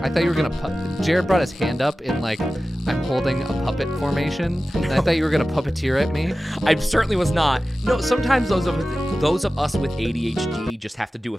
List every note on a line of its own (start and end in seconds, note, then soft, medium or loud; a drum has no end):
0.00 0.18 A#3 medium
0.00 0.18 D#4 medium
0.05 0.55 D#2 loud
0.05 cowbell loud
0.05 high conga soft
0.05 long guiro medium
0.21 0.28 C#4 medium
0.21 0.28 D#4 medium
0.36 0.43 D#4 loud
0.36 0.58 D#4 medium
0.36 0.43 F#4 medium
0.36 0.59 F#4 medium
0.36 0.59 A#4 medium
0.36 high conga medium
0.36 short guiro medium
0.50 1.26 A#3 medium
0.50 1.26 D#4 medium
0.50 short guiro medium
0.67 0.93 F#2 medium
0.67 cowbell medium
0.67 high conga soft
0.67 long guiro medium
0.99 1.24 F#2 medium
0.99 1.21 D#4 medium
0.99 1.21 F#4 medium
0.99 1.21 G#4 medium
0.99 high conga medium
0.99 short guiro medium
1.15 short guiro medium
1.28 1.42 D#2 medium
1.28 1.37 F#3 medium
1.28 1.37 A#3 medium
1.28 1.37 D#4 medium
1.28 1.41 D#4 loud
1.28 1.38 D#4 loud
1.28 1.41 F#4 loud
1.28 1.41 A#4 medium
1.28 high conga medium
1.28 high timbale loud
1.28 long guiro loud
1.61 1.74 D#2 loud
1.61 1.69 F#3 medium
1.61 1.69 A#3 loud
1.61 1.69 D#4 medium
1.61 1.72 D#4 loud
1.61 1.72 F#4 medium
1.61 1.72 A#4 loud
1.61 high conga loud
1.61 high timbale loud
2.09 2.20 D#2 medium
2.09 2.17 F#3 medium
2.09 2.17 A#3 medium
2.09 2.16 D#4 loud
2.09 2.19 D#4 medium
2.09 2.17 D#4 medium
2.09 2.19 F#4 medium
2.09 2.19 A#4 medium
2.09 high conga loud
2.09 high timbale loud
2.09 long guiro medium
2.39 2.52 D#2 medium
2.39 2.48 F#3 medium
2.39 2.48 A#3 medium
2.39 2.47 D#4 medium
2.39 2.50 D#4 medium
2.39 2.48 D#4 medium
2.39 2.50 F#4 medium
2.39 2.50 A#4 medium
2.39 high conga loud
2.39 high timbale loud
2.55 3.06 A#1 loud
2.55 cowbell loud
2.55 high conga soft
2.55 long guiro medium
2.86 3.09 C#4 medium
2.86 3.02 D#4 loud
2.86 3.09 F4 medium
2.86 3.09 A#4 medium
2.86 3.02 A#4 medium
2.86 high conga medium
2.86 short guiro medium
3.03 3.47 C#4 loud
3.03 3.52 F4 medium
3.03 short guiro medium
3.18 3.44 A#1 loud
3.18 cowbell medium
3.18 high conga soft
3.18 long guiro medium
3.49 3.81 A#1 medium
3.49 3.66 A#3 medium
3.49 3.71 C#4 medium
3.49 3.69 C#4 medium
3.49 3.71 F4 medium
3.49 3.71 A#4 medium
3.49 high conga medium
3.49 short guiro medium
3.65 3.81 C4 medium
3.65 3.83 D#4 medium
3.65 short guiro medium
3.80 4.31 F#1 loud
3.80 3.96 C#4 medium
3.80 4.00 F#4 medium
3.80 cowbell loud
3.80 high conga soft
3.80 long guiro medium
3.96 4.43 A#3 medium
3.96 4.44 C#4 medium
4.11 4.33 C#4 medium
4.11 4.34 F#4 medium
4.11 4.34 A#4 medium
4.11 high conga medium
4.11 short guiro medium
4.27 short guiro medium
4.43 4.68 F#1 loud
4.43 cowbell medium
4.43 high conga soft
4.43 long guiro medium
4.73 5.06 F#1 medium
4.73 4.96 C#4 medium
4.73 4.97 F#4 medium
4.73 4.97 A#4 loud
4.73 high conga medium
4.73 low conga medium
4.73 low timbale medium
4.73 short guiro medium
4.90 short guiro medium
5.05 5.56 D#2 loud
5.05 cowbell loud
5.05 high conga soft
5.05 long guiro medium
5.36 5.58 D#4 medium
5.36 5.59 F#4 medium
5.36 5.59 A#4 loud
5.36 high conga medium
5.36 short guiro medium
5.54 short guiro medium
5.68 5.93 D#2 loud
5.68 cowbell medium
5.68 high conga soft
5.68 long guiro medium
5.99 6.32 D#2 medium
5.99 6.22 D#4 medium
5.99 6.22 F#4 medium
5.99 6.22 A#4 medium
5.99 high conga medium
5.99 short guiro medium
6.14 short guiro medium
6.30 6.81 G#1 loud
6.30 cowbell loud
6.30 high conga soft
6.30 long guiro medium
6.61 6.83 D#4 medium
6.61 6.84 G#4 medium
6.61 6.84 C5 medium
6.61 high conga medium
6.61 short guiro medium
6.77 short guiro medium
6.92 7.18 G#1 loud
6.92 cowbell medium
6.92 high conga soft
6.92 long guiro medium
7.24 7.55 G#1 medium
7.24 7.46 D#4 medium
7.24 7.46 G#4 medium
7.24 7.46 C5 medium
7.24 high conga medium
7.24 low conga medium
7.24 short guiro medium
7.39 short guiro medium
7.54 8.05 A#1 medium
7.54 cowbell loud
7.54 high conga soft
7.54 long guiro medium
7.86 8.09 C#4 medium
7.86 7.94 F4 loud
7.86 8.09 F4 medium
7.86 8.09 A#4 medium
7.86 7.95 A#4 medium
7.86 high conga medium
7.86 short guiro medium
8.01 8.46 D#4 loud
8.01 8.52 A#4 medium
8.01 short guiro medium
8.17 8.43 A#1 loud
8.17 cowbell medium
8.17 high conga soft
8.17 long guiro medium
8.49 8.80 A#1 medium
8.49 8.65 C4 medium
8.49 8.71 C#4 medium
8.49 8.71 F4 medium
8.49 8.65 F4 medium
8.49 8.72 A#4 medium
8.49 high conga medium
8.49 low timbale medium
8.49 short guiro medium
8.65 8.80 C#4 medium
8.65 8.84 F4 medium
8.65 short guiro medium
8.80 9.30 F#1 loud
8.80 8.96 D#4 medium
8.80 8.97 F#4 medium
8.80 cowbell loud
8.80 high conga soft
8.80 long guiro medium
8.96 9.39 C#4 medium
8.96 9.41 F#4 medium
9.11 9.33 C#4 medium
9.11 9.33 F#4 medium
9.11 9.34 A#4 medium
9.11 high conga medium
9.11 short guiro medium
9.28 short guiro medium
9.43 9.68 F#1 loud
9.43 cowbell medium
9.43 high conga soft
9.43 long guiro medium
9.73 10.06 F#1 medium
9.73 9.96 C#4 medium
9.73 9.96 F#4 medium
9.73 9.96 A#4 loud
9.73 high conga medium
9.73 low conga medium
9.73 low timbale medium
9.73 short guiro medium
9.89 short guiro medium
10.04 10.55 D#2 loud
10.04 cowbell loud
10.04 high conga soft
10.04 long guiro medium
10.36 10.58 D#4 medium
10.36 10.58 F#4 medium
10.36 10.51 F#4 loud
10.36 10.54 A#4 medium
10.36 10.58 A#4 medium
10.36 high conga medium
10.36 short guiro medium
10.51 10.68 F4 loud
10.51 10.67 G#4 medium
10.51 short guiro medium
10.66 10.70 D#2 loud
10.66 10.70 D#4 loud
10.66 cowbell medium
10.66 long guiro medium